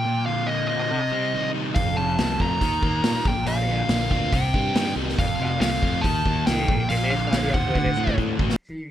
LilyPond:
<<
  \new Staff \with { instrumentName = "Lead electric guitar" } { \time 4/4 \key bes \major \tempo 4 = 140 g''8 f''8 ees''8 ees''2 r8 | f''8 a''4 bes''2 g''8 | f''4. f''8 g''4. r8 | f''4 f''4 a''4 g''4 |
f''8 f''4 fis''4. r4 | }
  \new Staff \with { instrumentName = "Overdriven electric guitar" } { \clef bass \time 4/4 \key bes \major bes,8 d8 bes8 f'8 c8 g8 ees8 g8 | f,8 c8 a8 f'8 ees8 bes8 ees8 bes,8 | bes,8 d8 bes8 f'8 c8 g8 ees8 g8 | f,8 c8 a8 f'8 ees8 bes8 ees8 bes,8 |
bes,8 d8 bes8 f'8 d8 a8 d8 a8 | }
  \new Staff \with { instrumentName = "Distorted electric guitar" } { \clef bass \time 4/4 \key bes \major bes,8 d8 d8 c'8 c8 c'8 g8 ees'8 | f,8 c8 c8 a8 ees8 bes8 g8 bes,8 | bes,8 d8 d8 c'8 c8 c'8 g8 ees'8 | f,8 c8 c8 a8 ees8 bes8 g8 bes,8 |
bes,8 d8 d8 c'8 d8 c'8 a8 fis'8 | }
  \new Staff \with { instrumentName = "Picked electric bass" } { \clef bass \time 4/4 \key bes \major r1 | f,,8 f,,8 c,8 f,8 ees,8 ees,8 bes,8 bes,,8 | bes,,4 bes,,8 d,8 c,8 g,8 g,8 c,8 | f,,8 f,,8 c,8 f,8 ees,8 ees,8 c,8 bes,,8 |
bes,,4 bes,,8 ees,8 d,8 a,8 a,8 a,,8 | }
  \new DrumStaff \with { instrumentName = "Drums" } \drummode { \time 4/4 r4 r4 r4 r4 | <hho bd>4 <hho sn>8 bd8 <hho bd>8 bd8 <hho sn>8 bd8 | hho4 <hho sn>8 bd8 <hho bd>8 bd8 <hho sn>16 sn8 sn16 | <hho bd>4 <hho sn>8 bd8 <hho bd>8 bd8 <hho sn>8 bd8 |
hho4 <hho sn>8 bd8 bd16 bd8 bd16 bd8 bd16 sn16 | }
>>